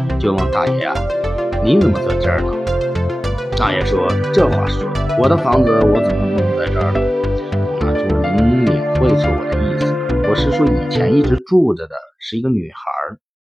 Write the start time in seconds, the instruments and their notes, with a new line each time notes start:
Already playing: analog synth pad E3 C4 G4
0.10 fm bass C2, synth arpeggio sound C4
0.24 synth arpeggio sound G3
0.38 fm bass C2, soft synth lead C5, synth arpeggio sound E5
0.53 synth arpeggio sound C5
0.67 fm bass C3, synth arpeggio sound G4
0.81 synth arpeggio sound E4
0.95 fm bass F1, analog synth pad C3 A3 F4, soft synth lead D5, synth arpeggio sound F5
1.10 synth arpeggio sound C5
1.24 fm bass F1, synth arpeggio sound A4
1.38 synth arpeggio sound F4
1.52 fm bass F1, synth arpeggio sound C4
1.67 synth arpeggio sound A3
1.81 fm bass F2, soft synth lead C5, synth arpeggio sound F5
1.95 synth arpeggio sound C5
2.10 fm bass F1, synth arpeggio sound A4
2.24 fm bass F2, synth arpeggio sound F4
2.38 fm bass F1, synth arpeggio sound C4
2.53 synth arpeggio sound A3
2.67 fm bass F1, soft synth lead C5, synth arpeggio sound F5
2.81 synth arpeggio sound C5
2.95 fm bass F2, synth arpeggio sound A4
3.10 synth arpeggio sound F4
3.24 fm bass G1, analog synth pad D3 B3 G4, soft synth lead B4, synth arpeggio sound D5
3.38 synth arpeggio sound B4
3.52 fm bass G1, synth arpeggio sound G4
3.67 synth arpeggio sound D4
3.81 fm bass G1, synth arpeggio sound B3
3.95 synth arpeggio sound G3
4.09 fm bass G2, synth arpeggio sound D5
4.24 synth arpeggio sound B4
4.38 fm bass G1, synth arpeggio sound G4
4.52 fm bass G2, synth arpeggio sound D4
4.67 fm bass G1, synth arpeggio sound B3
4.81 synth arpeggio sound G3
4.95 fm bass G1, synth arpeggio sound D5, soft synth lead E5
5.09 synth arpeggio sound B4
5.24 fm bass G2, synth arpeggio sound G4
5.38 synth arpeggio sound D4
5.52 fm bass G1, analog synth pad D3 B3 G4, synth keys B3 D4 G4 B4, soft synth lead D5
5.67 grand piano D5
5.81 fm bass G1, synth keys B3 D4 G4 B4
5.95 grand piano E5
6.09 fm bass G1
6.38 fm bass G2, soft synth lead C5
6.67 fm bass G1, soft synth lead B4
6.81 fm bass G2
6.95 fm bass G1, synth keys B3 D4 G4 B4, grand piano E5
7.24 fm bass G1
7.52 fm bass G2
7.81 fm bass D2, analog synth pad A3 F4, synth keys A3 D4 F4 A4, soft synth lead D5
7.95 grand piano D5
8.09 fm bass D2, synth keys A3 D4 F4 A4
8.24 grand piano F5
8.38 fm bass D2
8.67 fm bass D3, soft synth lead D5
8.95 fm bass D2
9.09 fm bass D3
9.24 fm bass D2, synth keys A3 D4 F4 G4, grand piano F5
9.52 fm bass D2, soft synth lead C5
9.81 fm bass D3, soft synth lead C5
10.09 fm bass B1, synth keys B3 D4 F4 B4, analog synth pad B3, soft synth lead B4
10.24 grand piano D5
10.38 fm bass B1, synth keys B3 D4 F4 B4
10.52 grand piano F5
10.67 fm bass B1
10.95 fm bass B2, soft synth lead A4
11.24 fm bass B1, soft synth lead G4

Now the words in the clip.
就问大爷啊。你怎么在这儿呢？大爷说：“这话说的，我的房子我怎么不能在这儿呢？”董楠说：“您领会错我的意思了，我是说以前一直住着的是一个女孩。”